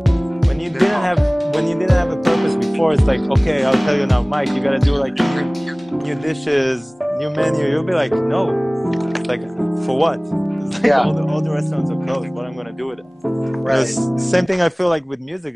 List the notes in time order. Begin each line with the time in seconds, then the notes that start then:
0.06 F3 C4 E4, kick, closed hi-hat
0.43 kick, closed hi-hat, tambourine
0.66 closed hi-hat
0.80 snare, closed hi-hat
1.17 D4 D5, kick, closed hi-hat, tambourine
1.41 closed hi-hat
1.53 A3 D4 E4, closed hi-hat
1.88 C4 C5, kick, closed hi-hat, tambourine
2.25 G3 A#3 D4 E4 G4, snare, closed hi-hat
2.62 closed hi-hat, tambourine
2.99 G3 A3 B3 E4, kick, closed hi-hat
3.36 kick, closed hi-hat, tambourine
3.59 snare, closed hi-hat
3.72 G3 G#3 D#4, snare, closed hi-hat
4.09 kick, closed hi-hat, tambourine
4.33 closed hi-hat
4.45 G3 B3 D4, closed hi-hat
4.81 kick, closed hi-hat, tambourine
5.18 F3 C4 E4, snare, closed hi-hat
5.55 open hi-hat, tambourine
5.79 closed hi-hat
5.91 D3 C4 F4
7.00 D5
7.37 C3 A3 E4 C5
8.11 C3 A#3 E4 A4
8.48 G4
8.84 F3 A3 E4
9.57 F3 G#3 D#4
10.31 E3 G3 D4
11.04 D#3 F#3 C#4
11.77 D3 F3 C4
13.24 C3 A3 E4
13.96 C3 A#3 E4